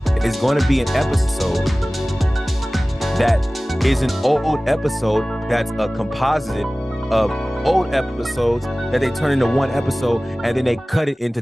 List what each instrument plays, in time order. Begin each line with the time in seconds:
Already playing: string section E4 F#4 C#5 A5
0.05 fingered electric bass F#1, tine electric piano A3 C#4 E4 F#4 C#5, clean electric guitar F#4, kick, closed hi-hat, shaker
0.21 clean electric guitar F#5, snare, closed hi-hat, shaker
0.33 open hi-hat, shaker
0.48 clean electric guitar A4, muted fingered electric bass stroke, closed hi-hat, shaker
0.60 fingered electric bass E1, clean electric guitar F#5, kick, snare, closed hi-hat, shaker
0.75 shaker
0.86 fingered electric bass F#1, tine electric piano A3 C#4 E4 F#4 C#5, clean electric guitar F#4, open hi-hat, shaker
1.01 clean electric guitar F#4, closed hi-hat, shaker
1.13 fingered electric bass F#1, clean electric guitar F#4, kick, closed hi-hat, shaker
1.28 closed hi-hat, shaker
1.40 fingered electric bass E1, clean electric guitar C#4, open hi-hat, shaker
1.55 fingered electric bass F#1, clean electric guitar C#5, closed hi-hat, shaker
1.67 kick, snare, closed hi-hat, shaker
1.81 fingered electric bass F#2, clean electric guitar A4, closed hi-hat, shaker
1.94 fingered electric bass F#1, clean electric guitar F#4, open hi-hat, shaker
2.08 fingered electric bass F#1, closed hi-hat, shaker
2.20 fingered electric bass F#1, tine electric piano A3 C#4 E4 F#4 C#5, clean electric guitar F#4, kick, closed hi-hat, shaker
2.35 clean electric guitar F#5, closed hi-hat, shaker
2.47 kick, open hi-hat, shaker
2.62 clean electric guitar A4, muted fingered electric bass stroke, closed hi-hat, shaker
2.74 fingered electric bass E1, clean electric guitar F#5, kick, snare, closed hi-hat, shaker
2.89 closed hi-hat, shaker
3.00 fingered electric bass F#1, tine electric piano A3 C#4 E4 F#4 C#5, clean electric guitar F#4, snare, open hi-hat, shaker
3.15 clean electric guitar F#4, closed hi-hat, shaker
3.28 fingered electric bass F#1, clean electric guitar F#4, kick, closed hi-hat, shaker
3.43 closed hi-hat, shaker
3.55 clean electric guitar F#4, open hi-hat, shaker
3.69 fingered electric bass E2, clean electric guitar F#5, closed hi-hat, shaker
3.80 tine electric piano A3 C#4 E4 F#4 D#5, kick, snare, closed hi-hat, shaker
3.96 clean electric guitar C#4, closed hi-hat, shaker
4.08 fingered electric bass F#2, clean electric guitar A4, open hi-hat, shaker
4.23 closed hi-hat, shaker
4.34 fingered electric bass A1, tine electric piano A3 C#4 E4 C#5, string section A3 C#5, clean electric guitar A4, crash
4.49 clean electric guitar A5
4.76 clean electric guitar C#5
4.88 clean electric guitar A5
5.14 tine electric piano A3 C#4 E4 C#5, clean electric guitar A4
5.30 clean electric guitar A4
5.42 clean electric guitar A4
5.69 clean electric guitar E4
5.83 clean electric guitar E5
6.10 clean electric guitar C#5
6.22 clean electric guitar A4
6.48 fingered electric bass B1, tine electric piano A3 C#4 D#4 F#4 B4, string section B3 D#5 C#6, clean electric guitar B4
6.64 clean electric guitar B5
6.90 clean electric guitar D#5
7.03 clean electric guitar B5
7.28 tine electric piano A3 C#4 D#4 F#4 B4, clean electric guitar B4
7.44 clean electric guitar B4
7.56 clean electric guitar B4
7.83 clean electric guitar F#4
7.98 clean electric guitar F#5
8.24 clean electric guitar D#5
8.37 fingered electric bass F#1, clean electric guitar F#4, string section F#4 C#5 E5 A5
8.62 tine electric piano A3 C#4 E4 F#4 C#5, clean electric guitar F#4
8.78 clean electric guitar F#5
9.04 clean electric guitar A4
9.17 clean electric guitar F#5
9.43 tine electric piano A3 C#4 E4 F#4 C#5, clean electric guitar F#4
9.58 clean electric guitar F#4
9.71 clean electric guitar F#4
9.97 clean electric guitar C#4
10.12 clean electric guitar C#5
10.38 clean electric guitar A4
10.51 clean electric guitar F#4
10.78 clean electric guitar F#4
10.92 clean electric guitar F#5